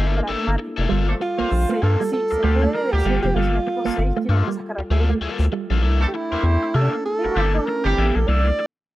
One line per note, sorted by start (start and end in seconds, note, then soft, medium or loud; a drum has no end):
0.00 0.21 G1 loud
0.00 0.20 A#3 medium
0.00 0.86 A#3 medium
0.00 0.86 D4 medium
0.00 0.16 E4 medium
0.00 0.86 E4 medium
0.00 0.15 A4 medium
0.00 0.87 A4 medium
0.16 muted overdriven electric guitar stroke soft
0.28 0.36 G1 soft
0.28 0.48 A#3 medium
0.28 0.48 E4 medium
0.28 0.48 A4 loud
0.48 0.57 G1 medium
0.58 muted overdriven electric guitar stroke soft
0.77 0.87 F1 medium
0.77 0.88 A#3 medium
0.77 0.88 E4 medium
0.77 0.88 A4 medium
0.89 1.14 G1 loud
0.89 1.02 G3 medium
0.89 5.78 G3 medium
0.89 1.09 A#3 medium
0.89 5.78 F4 medium
0.89 1.08 F4 medium
0.89 8.66 A4 medium
0.89 1.07 A4 medium
1.08 1.16 F3 medium
1.08 1.15 A3 medium
1.08 1.15 D4 medium
1.08 1.15 A4 medium
1.08 muted overdriven electric guitar stroke medium
1.20 1.84 F4 medium
1.20 muted clean electric guitar stroke soft
1.20 muted overdriven electric guitar stroke soft
1.38 1.44 A#1 soft
1.38 1.79 A3 medium
1.38 1.47 A#3 medium
1.38 1.50 A#3 medium
1.38 1.79 C4 medium
1.38 1.79 F4 medium
1.38 1.50 F4 medium
1.38 1.49 A#4 medium
1.38 1.79 C5 medium
1.52 1.66 A#1 loud
1.52 muted overdriven electric guitar stroke soft
1.69 1.78 A3 medium
1.69 muted overdriven electric guitar stroke medium
1.82 1.97 G2 loud
1.82 2.02 A#3 medium
1.82 2.00 F4 medium
1.82 2.13 A4 medium
1.82 1.99 A4 medium
1.82 muted clean electric guitar stroke soft
2.00 2.09 G3 medium
2.00 muted overdriven electric guitar stroke soft
2.13 2.76 A4 medium
2.13 muted clean electric guitar stroke soft
2.30 2.37 D2 medium
2.30 2.41 F3 medium
2.30 2.41 A#3 medium
2.30 2.41 D4 medium
2.30 2.41 A#4 medium
2.30 muted overdriven electric guitar stroke soft
2.43 2.67 D2 medium
2.43 2.54 D3 medium
2.43 2.54 G3 medium
2.43 2.57 A3 medium
2.43 2.63 A#3 medium
2.43 2.54 A#3 medium
2.43 2.62 F4 medium
2.43 2.54 G4 medium
2.43 2.61 A4 medium
2.62 2.71 A3 medium
2.62 muted overdriven electric guitar stroke soft
2.74 2.94 A#4 loud
2.74 muted overdriven electric guitar stroke soft
2.74 muted clean electric guitar stroke soft
2.92 3.02 D2 medium
2.92 3.18 D3 loud
2.92 3.18 G3 loud
2.92 3.18 A#3 loud
2.92 3.22 G4 medium
2.92 3.18 G4 loud
2.92 muted overdriven electric guitar stroke soft
3.05 3.19 G1 medium
3.05 3.19 G3 medium
3.05 3.25 A#3 medium
3.05 3.23 F4 medium
3.05 3.23 A4 medium
3.23 3.33 F1 medium
3.23 3.33 F3 medium
3.23 3.36 G4 loud
3.23 muted overdriven electric guitar stroke soft
3.35 3.59 G1 loud
3.35 3.49 G3 loud
3.35 3.56 A#3 medium
3.35 4.28 F4 medium
3.35 3.55 F4 medium
3.35 3.54 A4 medium
3.55 muted overdriven electric guitar stroke soft
3.67 muted overdriven electric guitar stroke soft
3.67 muted clean electric guitar stroke soft
3.85 3.91 G1 medium
3.85 3.94 A#3 medium
3.85 3.97 A#3 medium
3.85 3.96 F4 medium
3.85 3.96 A4 medium
3.98 4.12 G1 loud
3.98 muted overdriven electric guitar stroke medium
4.16 4.25 A3 medium
4.16 muted overdriven electric guitar stroke soft
4.29 4.43 G2 loud
4.29 4.48 A#3 medium
4.29 4.48 F4 loud
4.29 4.47 A4 medium
4.29 muted clean electric guitar stroke soft
4.48 4.56 G3 medium
4.48 muted overdriven electric guitar stroke soft
4.60 muted clean electric guitar stroke soft
4.78 4.83 D2 soft
4.78 muted overdriven electric guitar stroke medium
4.90 5.14 D2 medium
4.90 5.04 A3 medium
4.90 5.12 A#3 medium
4.90 5.10 F4 medium
4.90 5.09 A4 medium
5.10 5.18 A3 medium
5.10 muted overdriven electric guitar stroke soft
5.21 5.28 D2 soft
5.21 5.43 A#3 medium
5.21 5.44 F4 medium
5.21 5.44 A4 medium
5.21 muted clean electric guitar stroke soft
5.39 5.48 D2 loud
5.52 5.65 G3 medium
5.52 muted overdriven electric guitar stroke soft
5.70 5.84 A#1 loud
5.70 5.79 F3 medium
5.70 5.81 A#3 medium
5.70 5.81 F4 medium
5.70 5.81 A4 medium
5.81 6.06 C2 loud
5.81 8.66 A3 medium
5.81 6.02 A#3 medium
5.81 8.66 D4 medium
5.81 8.66 E4 medium
5.81 6.02 E4 medium
5.81 6.01 A4 medium
6.00 6.07 E3 medium
6.00 6.08 A3 medium
6.00 6.08 D4 medium
6.00 6.08 A4 loud
6.00 muted overdriven electric guitar stroke soft
6.08 6.16 G4 medium
6.14 6.77 E4 loud
6.14 muted overdriven electric guitar stroke soft
6.31 6.37 E2 soft
6.31 6.71 A3 medium
6.31 6.43 A#3 medium
6.31 6.71 C4 medium
6.31 6.43 E4 medium
6.31 6.71 G4 medium
6.31 6.42 A#4 medium
6.31 6.71 C5 loud
6.43 6.58 E2 loud
6.43 muted overdriven electric guitar stroke medium
6.63 muted overdriven electric guitar stroke soft
6.75 6.89 C3 loud
6.75 6.94 A#3 medium
6.75 6.93 E4 medium
6.75 7.05 A4 medium
6.75 6.92 A4 medium
6.94 muted overdriven electric guitar stroke soft
7.06 7.68 A4 loud
7.22 7.29 G1 soft
7.22 7.33 G3 medium
7.22 7.33 A#3 medium
7.22 7.33 E4 medium
7.22 7.33 A#4 medium
7.22 muted overdriven electric guitar stroke soft
7.35 7.60 G1 medium
7.35 7.46 E3 medium
7.35 7.46 G3 medium
7.35 7.56 A#3 medium
7.35 7.46 D4 medium
7.35 7.55 E4 medium
7.35 7.46 G4 loud
7.35 7.54 A4 medium
7.55 muted overdriven electric guitar stroke soft
7.66 7.87 A#4 medium
7.66 muted overdriven electric guitar stroke medium
7.84 7.94 G1 medium
7.84 8.09 E3 medium
7.84 8.09 G3 loud
7.84 8.09 D4 loud
7.84 8.09 G4 loud
7.84 8.17 G4 loud
7.84 muted overdriven electric guitar stroke medium
7.98 8.12 A1 medium
7.98 8.17 A#3 medium
7.98 8.16 E4 medium
7.98 8.15 A4 medium
8.15 8.25 A#1 medium
8.15 8.29 A4 medium
8.15 muted overdriven electric guitar stroke medium
8.28 8.52 C2 loud
8.28 8.48 A#3 medium
8.28 8.47 E4 medium
8.28 8.46 A4 loud
8.28 8.66 D5 loud
8.47 muted overdriven electric guitar stroke medium
8.59 muted overdriven electric guitar stroke soft